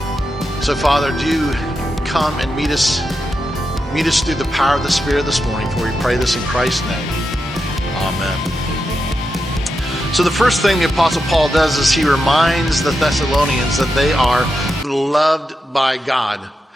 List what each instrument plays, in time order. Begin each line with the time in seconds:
Already playing: fingered electric bass G1, clean electric guitar G3 B3 D4 G4, lead electric guitar B4
0.16 fingered electric bass G1, clean electric guitar G2 D3 G3 B3 D4 G4, lead electric guitar D5, kick
0.39 fingered electric bass G1, clean electric guitar G3 B3 D4 G4, snare, open hi-hat
0.61 fingered electric bass F1, clean electric guitar D4 G4, lead electric guitar G5, kick
0.65 clean electric guitar G3 B3
0.83 fingered electric bass E1, clean electric guitar E2 B2 E3 G3 B3 G4, lead electric guitar G5, kick, open hi-hat
1.06 fingered electric bass E1, clean electric guitar E3 G3 B3 G4
1.29 fingered electric bass E1, clean electric guitar E2 B2 E3 G3 B3 G4, snare, open hi-hat
1.51 fingered electric bass E1, clean electric guitar E3 G3 B3 G4, kick
1.74 fingered electric bass E1, clean electric guitar E3 G3 B3 G4, open hi-hat
1.96 fingered electric bass E1, clean electric guitar E2 B2 E3 G3 B3 G4, kick
2.18 fingered electric bass E1, clean electric guitar E3 G3 B3 G4, snare, open hi-hat
2.41 fingered electric bass E1, clean electric guitar E3 G3 B3 G4, kick
2.63 fingered electric bass F1, clean electric guitar F2 C3 F3 A3 C4 F4, lead electric guitar A4, kick, open hi-hat
2.86 fingered electric bass F1, clean electric guitar F3 A3 C4 F4
2.97 lead electric guitar G4
3.08 fingered electric bass F1, clean electric guitar F2 C3 F3 A3 C4 F4, snare, open hi-hat
3.31 fingered electric bass F1, clean electric guitar F3 A3 C4 F4, lead electric guitar D5, kick
3.53 fingered electric bass F1, clean electric guitar F3 A3 C4 F4, lead electric guitar D5, open hi-hat
3.76 fingered electric bass F1, clean electric guitar F2 C3 F3 A3 C4 F4, lead electric guitar B4, kick
3.99 fingered electric bass F1, clean electric guitar F3 A3 C4 F4, snare, open hi-hat
4.21 fingered electric bass F1, clean electric guitar F3 A3 C4 F4, lead electric guitar C5, kick
4.42 fingered electric bass E1, clean electric guitar E3 G3 C4 E4, kick, open hi-hat
4.66 fingered electric bass E1, clean electric guitar G3 C4 E4, lead electric guitar C5
4.88 fingered electric bass E1, clean electric guitar E3 G3 C4 E4, lead electric guitar G4, snare, open hi-hat
5.10 fingered electric bass G1, clean electric guitar G3 C4 E4, lead electric guitar A4, kick
5.32 fingered electric bass F1, clean electric guitar F2 C3 F3 A3 C4 F4, high tom
5.44 kick
5.53 fingered electric bass F1, clean electric guitar F2 C3 F3 A3 C4 F4
5.66 mid tom
5.75 fingered electric bass F1, clean electric guitar F3 A3 C4 F4, snare
5.98 fingered electric bass F1, clean electric guitar F3 A3 C4 F4, snare
6.11 floor tom
6.21 fingered electric bass A#1, distorted electric guitar A#2 F3 A#3, clean electric guitar A#2 F3 A#3, lead electric guitar E5, kick, crash
6.43 fingered electric bass F1, distorted electric guitar A#2 F3 A#3, clean electric guitar A#2 F3, lead electric guitar D5
6.66 fingered electric bass A#1, distorted electric guitar A#2 F3 A#3, clean electric guitar A#2 F3, snare, open hi-hat
6.87 clean electric guitar A#2 F3, distorted electric guitar A#2 F3 A#3, lead electric guitar F5
7.09 fingered electric bass A#1, distorted electric guitar A#2 F3 A#3, clean electric guitar A#2 F3, lead electric guitar E5, open hi-hat
7.33 fingered electric bass D2, clean electric guitar A#2 F3, distorted electric guitar A#2 F3 A#3, kick
7.54 fingered electric bass G1, clean electric guitar A#2 F3, distorted electric guitar A#2 F3 A#3, lead electric guitar D5, snare, open hi-hat
7.66 lead electric guitar C5
7.77 fingered electric bass F1, distorted electric guitar F2 C3 F3, clean electric guitar F3 A3 C4, lead electric guitar C5, kick
8.00 fingered electric bass F1, distorted electric guitar F2 C3 F3, clean electric guitar F3 A3, open hi-hat
8.22 fingered electric bass C2, distorted electric guitar F2 C3 F3, clean electric guitar F3 A3
8.45 fingered electric bass F1, distorted electric guitar F2 C3 F3, clean electric guitar F3 A3, snare, open hi-hat
8.67 distorted electric guitar F2 C3 F3, clean electric guitar F3 A3
8.88 fingered electric bass F1, distorted electric guitar F2 C3 F3, clean electric guitar F3 A3, open hi-hat
9.11 fingered electric bass A1, distorted electric guitar F2 C3 F3, clean electric guitar F3 A3, kick
9.34 fingered electric bass B1, distorted electric guitar F2 C3 F3, clean electric guitar F3 A3, snare, open hi-hat
9.56 distorted electric guitar F2 C3 F3, clean electric guitar F3 A3, kick
9.78 fingered electric bass C2, distorted electric guitar C3 G3 C4, clean electric guitar C3 E3 G3, lead electric guitar E5, kick, open hi-hat
10.01 fingered electric bass G1, distorted electric guitar C3 G3 C4, clean electric guitar C3 E3, lead electric guitar D5
10.23 fingered electric bass C2, distorted electric guitar C3 G3 C4, clean electric guitar C3 E3, snare, open hi-hat
10.43 distorted electric guitar C3 G3 C4, clean electric guitar C3 E3, lead electric guitar F5
10.66 fingered electric bass C2, distorted electric guitar C3 G3 C4, clean electric guitar C3 E3, lead electric guitar E5, open hi-hat
10.89 fingered electric bass F2, distorted electric guitar C3 G3 C4, clean electric guitar C3 E3, kick
11.11 fingered electric bass C2, clean electric guitar C3 E3, distorted electric guitar C3 G3 C4, lead electric guitar G5, snare, open hi-hat
11.22 lead electric guitar G5
11.32 clean electric guitar C3 E3, distorted electric guitar C3 G3 C4, lead electric guitar A5, kick
11.54 fingered electric bass C2, clean electric guitar C3 E3, distorted electric guitar C3 G3 C4, lead electric guitar G5, kick, open hi-hat
11.78 fingered electric bass G1, clean electric guitar C3 E3, distorted electric guitar C3 G3 C4
12.00 fingered electric bass C2, distorted electric guitar C3 G3 C4, clean electric guitar C3 E3, snare, open hi-hat
12.22 distorted electric guitar C3 G3 C4, clean electric guitar C3 E3
12.44 fingered electric bass C2, distorted electric guitar C3 G3 C4, clean electric guitar C3 E3, snare
12.58 high tom
12.66 fingered electric bass F2, distorted electric guitar C3 G3 C4, clean electric guitar C3 E3, kick
12.80 snare
12.89 fingered electric bass C2, distorted electric guitar C3 G3 C4, clean electric guitar C3 E3, snare
13.01 snare
13.12 distorted electric guitar C3 G3 C4, clean electric guitar C3 E3, floor tom
13.23 floor tom
13.33 fingered electric bass G1, distorted electric guitar G2 D3 G3 B3 D4 G4, kick, crash
13.56 distorted electric guitar G3 B3 D4 G4, lead electric guitar F5
13.78 fingered electric bass G1, distorted electric guitar D3 G3 B3 D4 G4, snare, open hi-hat
13.82 distorted electric guitar G3 D4
14.00 distorted electric guitar G3 B3 D4 G4
14.04 lead electric guitar E5
14.23 fingered electric bass G1, distorted electric guitar G2 D3 G3 B3 D4 G4, lead electric guitar D5, kick, open hi-hat
14.46 fingered electric bass G1, distorted electric guitar G3 B3 D4 G4, lead electric guitar F5
14.68 fingered electric bass G1, distorted electric guitar D3 G3 B3 D4 G4, lead electric guitar E5, snare, open hi-hat